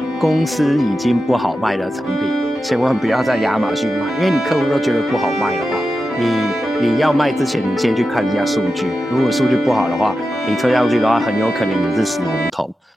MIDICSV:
0, 0, Header, 1, 3, 480
1, 0, Start_track
1, 0, Tempo, 508475
1, 16, Time_signature, 4, 2, 24, 8
1, 11798, End_track
2, 0, Start_track
2, 0, Title_t, "Cello"
2, 0, Program_c, 0, 42
2, 7, Note_on_c, 0, 60, 89
2, 482, Note_on_c, 0, 59, 80
2, 496, Note_off_c, 0, 60, 0
2, 727, Note_off_c, 0, 59, 0
2, 733, Note_on_c, 0, 60, 73
2, 1657, Note_off_c, 0, 60, 0
2, 1930, Note_on_c, 0, 62, 99
2, 2410, Note_on_c, 0, 60, 88
2, 2424, Note_off_c, 0, 62, 0
2, 2899, Note_on_c, 0, 64, 94
2, 2913, Note_off_c, 0, 60, 0
2, 3359, Note_off_c, 0, 64, 0
2, 3364, Note_on_c, 0, 62, 93
2, 3851, Note_on_c, 0, 64, 102
2, 3866, Note_off_c, 0, 62, 0
2, 4343, Note_on_c, 0, 62, 98
2, 4357, Note_off_c, 0, 64, 0
2, 4814, Note_on_c, 0, 67, 108
2, 4829, Note_off_c, 0, 62, 0
2, 5296, Note_on_c, 0, 65, 107
2, 5310, Note_off_c, 0, 67, 0
2, 5776, Note_off_c, 0, 65, 0
2, 5783, Note_on_c, 0, 64, 107
2, 6261, Note_on_c, 0, 62, 96
2, 6275, Note_off_c, 0, 64, 0
2, 6740, Note_on_c, 0, 60, 95
2, 6754, Note_off_c, 0, 62, 0
2, 7215, Note_on_c, 0, 59, 93
2, 7229, Note_off_c, 0, 60, 0
2, 7681, Note_off_c, 0, 59, 0
2, 7687, Note_on_c, 0, 62, 96
2, 8177, Note_on_c, 0, 60, 95
2, 8192, Note_off_c, 0, 62, 0
2, 8661, Note_on_c, 0, 62, 102
2, 8675, Note_off_c, 0, 60, 0
2, 9132, Note_on_c, 0, 60, 96
2, 9146, Note_off_c, 0, 62, 0
2, 9614, Note_off_c, 0, 60, 0
2, 9621, Note_on_c, 0, 64, 101
2, 10096, Note_on_c, 0, 62, 96
2, 10110, Note_off_c, 0, 64, 0
2, 10575, Note_on_c, 0, 64, 102
2, 10589, Note_off_c, 0, 62, 0
2, 11057, Note_on_c, 0, 62, 95
2, 11071, Note_off_c, 0, 64, 0
2, 11537, Note_off_c, 0, 62, 0
2, 11542, Note_on_c, 0, 64, 104
2, 11798, Note_off_c, 0, 64, 0
2, 11798, End_track
3, 0, Start_track
3, 0, Title_t, "Felt piano"
3, 0, Program_c, 1, 0
3, 0, Control_c, 1, 64, 127
3, 0, Note_on_c, 1, 59, 64
3, 0, Note_on_c, 1, 60, 65
3, 0, Note_on_c, 1, 64, 64
3, 0, Note_on_c, 1, 67, 88
3, 0, Note_on_c, 1, 71, 67
3, 12, Note_off_c, 1, 59, 0
3, 12, Note_on_c, 1, 59, 71
3, 128, Note_off_c, 1, 59, 0
3, 131, Note_off_c, 1, 60, 0
3, 131, Note_on_c, 1, 60, 61
3, 248, Note_off_c, 1, 60, 0
3, 250, Note_on_c, 1, 59, 63
3, 321, Note_off_c, 1, 59, 0
3, 371, Note_off_c, 1, 67, 0
3, 371, Note_on_c, 1, 67, 56
3, 487, Note_off_c, 1, 71, 0
3, 487, Note_on_c, 1, 71, 68
3, 488, Note_off_c, 1, 67, 0
3, 560, Note_off_c, 1, 71, 0
3, 608, Note_on_c, 1, 67, 86
3, 680, Note_off_c, 1, 67, 0
3, 730, Note_off_c, 1, 64, 0
3, 730, Note_on_c, 1, 64, 61
3, 847, Note_off_c, 1, 64, 0
3, 849, Note_on_c, 1, 60, 66
3, 967, Note_off_c, 1, 60, 0
3, 971, Note_on_c, 1, 59, 68
3, 1087, Note_off_c, 1, 59, 0
3, 1093, Note_on_c, 1, 60, 61
3, 1208, Note_off_c, 1, 60, 0
3, 1212, Note_on_c, 1, 59, 66
3, 1282, Note_off_c, 1, 59, 0
3, 1329, Note_on_c, 1, 67, 60
3, 1446, Note_off_c, 1, 67, 0
3, 1449, Note_on_c, 1, 71, 67
3, 1521, Note_off_c, 1, 71, 0
3, 1570, Note_on_c, 1, 67, 88
3, 1642, Note_off_c, 1, 67, 0
3, 1691, Note_on_c, 1, 64, 62
3, 1808, Note_off_c, 1, 64, 0
3, 1810, Note_on_c, 1, 60, 66
3, 1914, Note_off_c, 1, 60, 0
3, 1928, Note_on_c, 1, 60, 77
3, 1949, Control_c, 1, 64, 0
3, 2046, Note_off_c, 1, 60, 0
3, 2048, Note_on_c, 1, 62, 72
3, 2124, Control_c, 1, 64, 127
3, 2166, Note_off_c, 1, 62, 0
3, 2167, Note_on_c, 1, 60, 66
3, 2240, Note_off_c, 1, 60, 0
3, 2288, Note_on_c, 1, 69, 61
3, 2406, Note_off_c, 1, 69, 0
3, 2410, Note_on_c, 1, 72, 67
3, 2482, Note_off_c, 1, 72, 0
3, 2533, Note_on_c, 1, 69, 82
3, 2603, Note_off_c, 1, 69, 0
3, 2649, Note_on_c, 1, 65, 62
3, 2766, Note_on_c, 1, 62, 67
3, 2767, Note_off_c, 1, 65, 0
3, 2885, Note_off_c, 1, 62, 0
3, 2886, Note_on_c, 1, 60, 72
3, 3005, Note_off_c, 1, 60, 0
3, 3008, Note_on_c, 1, 62, 63
3, 3126, Note_off_c, 1, 62, 0
3, 3128, Note_on_c, 1, 60, 65
3, 3200, Note_off_c, 1, 60, 0
3, 3248, Note_on_c, 1, 69, 63
3, 3366, Note_off_c, 1, 69, 0
3, 3368, Note_on_c, 1, 72, 69
3, 3441, Note_off_c, 1, 72, 0
3, 3485, Note_on_c, 1, 69, 88
3, 3559, Note_off_c, 1, 69, 0
3, 3603, Note_on_c, 1, 65, 62
3, 3724, Note_off_c, 1, 65, 0
3, 3727, Note_on_c, 1, 62, 72
3, 3846, Note_off_c, 1, 62, 0
3, 3846, Note_on_c, 1, 60, 70
3, 3965, Note_off_c, 1, 60, 0
3, 3968, Note_on_c, 1, 62, 66
3, 4084, Note_on_c, 1, 60, 64
3, 4086, Note_off_c, 1, 62, 0
3, 4159, Note_off_c, 1, 60, 0
3, 4202, Note_on_c, 1, 69, 63
3, 4323, Note_off_c, 1, 69, 0
3, 4324, Note_on_c, 1, 72, 72
3, 4398, Note_off_c, 1, 72, 0
3, 4446, Note_on_c, 1, 69, 91
3, 4519, Note_off_c, 1, 69, 0
3, 4564, Note_on_c, 1, 65, 69
3, 4684, Note_off_c, 1, 65, 0
3, 4684, Note_on_c, 1, 62, 71
3, 4801, Note_on_c, 1, 60, 76
3, 4804, Note_off_c, 1, 62, 0
3, 4922, Note_on_c, 1, 62, 65
3, 4923, Note_off_c, 1, 60, 0
3, 5039, Note_on_c, 1, 60, 69
3, 5043, Note_off_c, 1, 62, 0
3, 5116, Note_off_c, 1, 60, 0
3, 5163, Note_on_c, 1, 69, 68
3, 5281, Note_on_c, 1, 72, 70
3, 5284, Note_off_c, 1, 69, 0
3, 5357, Note_off_c, 1, 72, 0
3, 5399, Note_on_c, 1, 69, 98
3, 5476, Note_off_c, 1, 69, 0
3, 5522, Note_on_c, 1, 65, 64
3, 5643, Note_off_c, 1, 65, 0
3, 5643, Note_on_c, 1, 62, 72
3, 5764, Note_off_c, 1, 62, 0
3, 5767, Note_on_c, 1, 59, 72
3, 5787, Control_c, 1, 64, 0
3, 5886, Note_off_c, 1, 59, 0
3, 5888, Note_on_c, 1, 60, 73
3, 5942, Control_c, 1, 64, 127
3, 6006, Note_off_c, 1, 60, 0
3, 6011, Note_on_c, 1, 59, 70
3, 6082, Note_off_c, 1, 59, 0
3, 6135, Note_on_c, 1, 69, 65
3, 6250, Note_off_c, 1, 69, 0
3, 6252, Note_on_c, 1, 71, 75
3, 6322, Note_off_c, 1, 71, 0
3, 6369, Note_on_c, 1, 69, 93
3, 6441, Note_off_c, 1, 69, 0
3, 6490, Note_on_c, 1, 64, 67
3, 6607, Note_off_c, 1, 64, 0
3, 6609, Note_on_c, 1, 60, 68
3, 6724, Note_on_c, 1, 59, 78
3, 6726, Note_off_c, 1, 60, 0
3, 6843, Note_on_c, 1, 60, 69
3, 6844, Note_off_c, 1, 59, 0
3, 6964, Note_off_c, 1, 60, 0
3, 6969, Note_on_c, 1, 59, 68
3, 7041, Note_off_c, 1, 59, 0
3, 7092, Note_on_c, 1, 69, 64
3, 7208, Note_off_c, 1, 69, 0
3, 7208, Note_on_c, 1, 71, 68
3, 7280, Note_off_c, 1, 71, 0
3, 7330, Note_on_c, 1, 69, 92
3, 7401, Note_off_c, 1, 69, 0
3, 7450, Note_on_c, 1, 64, 66
3, 7567, Note_off_c, 1, 64, 0
3, 7571, Note_on_c, 1, 60, 74
3, 7688, Note_off_c, 1, 60, 0
3, 7693, Note_on_c, 1, 59, 78
3, 7808, Note_off_c, 1, 59, 0
3, 7808, Note_on_c, 1, 60, 75
3, 7926, Note_off_c, 1, 60, 0
3, 7932, Note_on_c, 1, 59, 67
3, 8003, Note_off_c, 1, 59, 0
3, 8050, Note_on_c, 1, 69, 66
3, 8167, Note_off_c, 1, 69, 0
3, 8172, Note_on_c, 1, 71, 70
3, 8243, Note_off_c, 1, 71, 0
3, 8291, Note_on_c, 1, 69, 89
3, 8362, Note_off_c, 1, 69, 0
3, 8415, Note_on_c, 1, 64, 67
3, 8529, Note_off_c, 1, 64, 0
3, 8531, Note_on_c, 1, 60, 73
3, 8648, Note_off_c, 1, 60, 0
3, 8649, Note_on_c, 1, 59, 79
3, 8767, Note_off_c, 1, 59, 0
3, 8770, Note_on_c, 1, 60, 69
3, 8881, Note_off_c, 1, 60, 0
3, 8895, Note_on_c, 1, 60, 95
3, 9010, Note_off_c, 1, 60, 0
3, 9019, Note_on_c, 1, 69, 68
3, 9132, Note_off_c, 1, 69, 0
3, 9135, Note_on_c, 1, 71, 68
3, 9204, Note_off_c, 1, 71, 0
3, 9256, Note_on_c, 1, 59, 75
3, 9370, Note_off_c, 1, 59, 0
3, 9372, Note_on_c, 1, 64, 67
3, 9488, Note_off_c, 1, 64, 0
3, 9499, Note_on_c, 1, 71, 74
3, 9566, Note_off_c, 1, 71, 0
3, 9618, Note_on_c, 1, 59, 80
3, 9628, Control_c, 1, 64, 0
3, 9731, Note_off_c, 1, 59, 0
3, 9740, Note_on_c, 1, 62, 76
3, 9802, Control_c, 1, 64, 127
3, 9852, Note_off_c, 1, 62, 0
3, 9857, Note_on_c, 1, 59, 69
3, 9971, Note_off_c, 1, 59, 0
3, 9976, Note_on_c, 1, 67, 66
3, 10090, Note_off_c, 1, 67, 0
3, 10095, Note_on_c, 1, 71, 72
3, 10164, Note_off_c, 1, 71, 0
3, 10219, Note_on_c, 1, 67, 99
3, 10286, Note_off_c, 1, 67, 0
3, 10334, Note_on_c, 1, 65, 70
3, 10449, Note_off_c, 1, 65, 0
3, 10453, Note_on_c, 1, 62, 71
3, 10568, Note_off_c, 1, 62, 0
3, 10578, Note_on_c, 1, 59, 83
3, 10691, Note_off_c, 1, 59, 0
3, 10695, Note_on_c, 1, 62, 69
3, 10810, Note_off_c, 1, 62, 0
3, 10811, Note_on_c, 1, 59, 72
3, 10928, Note_off_c, 1, 59, 0
3, 10934, Note_on_c, 1, 67, 66
3, 11049, Note_off_c, 1, 67, 0
3, 11053, Note_on_c, 1, 71, 79
3, 11123, Note_off_c, 1, 71, 0
3, 11171, Note_on_c, 1, 67, 99
3, 11242, Note_off_c, 1, 67, 0
3, 11292, Note_on_c, 1, 65, 72
3, 11408, Note_off_c, 1, 65, 0
3, 11413, Note_on_c, 1, 62, 75
3, 11529, Note_off_c, 1, 62, 0
3, 11531, Note_on_c, 1, 59, 77
3, 11648, Note_off_c, 1, 59, 0
3, 11649, Note_on_c, 1, 62, 77
3, 11766, Note_off_c, 1, 62, 0
3, 11769, Note_on_c, 1, 59, 72
3, 11798, Note_off_c, 1, 59, 0
3, 11798, End_track
0, 0, End_of_file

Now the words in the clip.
公司已经不好卖的产品，千万不要在亚马逊卖，因为你客户都觉得不好卖的话，你你要卖之前，你先去看一下数据。如果数据不好的话，你推上去的话，很有可能也是死胡同。